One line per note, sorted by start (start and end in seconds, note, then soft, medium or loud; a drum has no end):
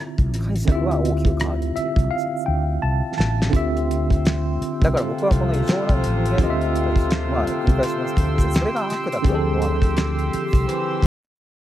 0.00 0.62 D3 medium
0.00 0.63 C4 medium
0.00 0.67 F4 medium
0.00 0.65 G4 medium
0.00 0.65 E5 medium
0.18 0.33 C2 medium
0.18 kick medium
0.18 closed hi-hat soft
0.33 0.61 A1 medium
0.33 cross-stick soft
0.33 closed hi-hat medium
0.56 closed hi-hat soft
0.65 1.71 D2 medium
0.65 3.48 D3 medium
0.65 3.49 C4 medium
0.65 0.76 E4 medium
0.65 kick loud
0.65 closed hi-hat medium
0.70 3.50 G4 medium
0.70 1.74 E5 medium
0.75 3.52 F4 medium
0.91 closed hi-hat soft
1.05 closed hi-hat medium
1.25 kick medium
1.25 closed hi-hat soft
1.40 cross-stick medium
1.40 closed hi-hat medium
1.62 closed hi-hat soft
1.76 2.08 E5 medium
1.76 muted fretless electric bass stroke soft
1.76 closed hi-hat medium
1.96 2.08 C2 medium
1.96 kick medium
1.96 closed hi-hat soft
2.11 2.44 F5 medium
2.46 2.76 D2 medium
2.46 2.79 G5 medium
2.82 3.00 C2 medium
2.82 3.15 A5 medium
3.18 3.47 A1 medium
3.18 3.51 A5 medium
3.18 snare medium
3.42 snare medium
3.50 6.33 D3 medium
3.50 6.34 C4 medium
3.50 6.35 F4 medium
3.50 kick loud
3.54 4.57 D2 loud
3.54 6.36 G4 medium
3.54 11.06 G4 medium
3.54 6.37 E5 medium
3.54 11.06 G5 medium
3.54 11.06 C6 medium
3.54 11.06 E6 medium
3.54 closed hi-hat medium
3.77 closed hi-hat soft
3.91 closed hi-hat medium
4.10 kick medium
4.10 closed hi-hat soft
4.25 finger snap medium
4.25 snare loud
4.25 closed hi-hat medium
4.61 muted fretless electric bass stroke soft
4.61 closed hi-hat medium
4.82 4.93 C2 medium
4.82 kick medium
4.82 closed hi-hat soft
4.96 8.85 C3 medium
4.96 8.85 A3 medium
4.96 8.85 F4 medium
4.96 closed hi-hat medium
5.18 closed hi-hat soft
5.31 5.60 C2 medium
5.31 kick medium
5.31 closed hi-hat medium
5.54 closed hi-hat soft
5.68 finger snap medium
5.68 snare medium
5.68 closed hi-hat medium
5.89 6.01 C2 medium
5.89 kick loud
5.89 closed hi-hat soft
6.04 6.33 A1 medium
6.04 closed hi-hat medium
6.26 closed hi-hat soft
6.36 7.42 D2 loud
6.36 9.19 D3 medium
6.36 9.20 C4 medium
6.36 9.21 F4 medium
6.36 kick loud
6.36 closed hi-hat medium
6.41 9.22 G4 medium
6.41 6.49 D#5 medium
6.50 9.26 E5 medium
6.61 closed hi-hat soft
6.75 closed hi-hat medium
6.96 kick medium
6.96 closed hi-hat soft
7.11 finger snap medium
7.11 snare loud
7.11 closed hi-hat medium
7.47 muted fretless electric bass stroke soft
7.47 closed hi-hat medium
7.67 7.79 C2 medium
7.67 kick medium
7.67 closed hi-hat soft
7.83 closed hi-hat medium
8.17 8.64 D2 medium
8.17 kick medium
8.17 closed hi-hat medium
8.38 kick medium
8.38 closed hi-hat soft
8.54 finger snap medium
8.54 snare medium
8.54 closed hi-hat medium
8.76 closed hi-hat soft
8.90 snare soft
8.90 closed hi-hat medium
9.12 closed hi-hat soft
9.22 10.28 D2 loud
9.22 11.06 D3 medium
9.22 11.06 F3 medium
9.22 11.06 C4 medium
9.22 kick loud
9.22 closed hi-hat medium
9.27 11.06 G4 medium
9.27 9.34 G#4 medium
9.35 11.06 A4 medium
9.62 closed hi-hat medium
9.82 kick medium
9.82 closed hi-hat soft
9.97 finger snap medium
9.97 snare loud
9.97 closed hi-hat medium
10.19 closed hi-hat soft
10.33 muted fretless electric bass stroke medium
10.33 closed hi-hat medium
10.53 10.65 C2 medium
10.53 kick loud
10.53 closed hi-hat soft
10.68 11.06 E3 medium
10.68 11.06 C4 medium
10.68 11.06 G4 medium
10.68 closed hi-hat medium
11.02 11.06 C2 medium
11.02 kick medium